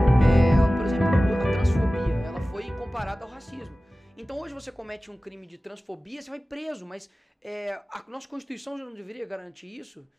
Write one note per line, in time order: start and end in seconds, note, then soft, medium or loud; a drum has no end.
0.00 0.17 E3 medium
0.00 5.46 E3 medium
0.00 5.46 G3 medium
0.00 0.17 A3 medium
0.00 5.46 B3 medium
0.00 0.17 D4 medium
0.00 0.51 E4 medium
0.00 0.17 G4 medium
0.00 5.47 G4 medium
0.00 0.18 B4 medium
0.00 0.20 B4 medium
0.00 1.14 B4 medium
0.07 0.16 B1 medium
0.07 1.01 G5 medium
0.07 shaker soft
0.20 0.42 E1 loud
0.20 0.48 E3 medium
0.20 0.48 A3 medium
0.20 0.48 D4 medium
0.20 0.49 G4 medium
0.20 1.13 B4 medium
0.20 0.49 B4 medium
0.20 shaker medium
0.39 shaker soft
0.52 0.63 E1 medium
0.52 1.00 E4 medium
0.52 kick loud
0.52 shaker soft
0.70 shaker soft
0.83 shaker medium
0.98 1.75 E4 medium
0.98 5.47 A4 medium
0.98 mid tom medium
0.98 shaker soft
1.13 1.93 B4 medium
1.13 kick loud
1.13 cross-stick medium
1.13 shaker soft
1.32 shaker soft
1.44 2.55 D5 medium
1.44 mid tom medium
1.44 shaker medium
1.62 udu medium
1.62 shaker soft
1.75 2.98 E4 medium
1.75 kick loud
1.75 shaker soft
1.93 2.67 B4 medium
1.93 mid tom medium
1.93 shaker soft
2.06 2.17 A1 medium
2.06 shaker medium
2.24 shaker soft
2.37 kick loud
2.37 cross-stick loud
2.37 shaker soft
2.55 3.48 G5 medium
2.55 shaker soft
2.68 3.60 B4 medium
2.68 udu loud
2.68 shaker medium
2.86 udu medium
2.86 shaker soft
2.99 3.10 E1 medium
2.99 3.47 E4 medium
2.99 kick medium
2.99 shaker soft
3.17 shaker soft
3.31 shaker medium
3.48 4.22 E4 medium
3.48 mid tom medium
3.48 shaker soft
3.60 4.40 B4 medium
3.60 kick loud
3.60 cross-stick medium
3.80 shaker soft
3.91 5.02 D5 medium
3.91 mid tom medium
3.91 shaker medium
4.11 shaker soft
4.22 4.71 B1 medium
4.22 5.79 E4 medium
4.22 kick loud
4.40 5.15 B4 medium
4.53 udu medium
4.53 shaker medium
4.71 5.38 G1 medium
4.71 shaker soft
4.84 kick medium
4.84 cross-stick medium
5.02 5.95 G5 medium
5.15 6.38 B4 medium
5.15 shaker medium